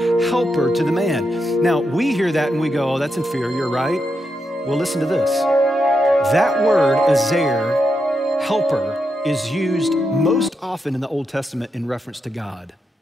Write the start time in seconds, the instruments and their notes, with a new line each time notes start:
Already playing: analog synth pad F4 A#4 D5, synth texture C6
3.34 analog synth pad C#5
3.91 analog synth pad D#5
4.59 analog synth pad F5
4.68 analog synth pad G#5
9.21 synth drone G3 D4, synth texture A5
9.26 analog synth pad E4
9.57 analog synth pad E5
9.63 analog synth pad B5
10.06 analog synth pad F#5 G5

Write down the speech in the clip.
helper to the man. Now, we hear that and we go, oh, that's inferior, right? Well, listen to this. That word, ezer, helper, is used most often in the Old Testament in reference to God,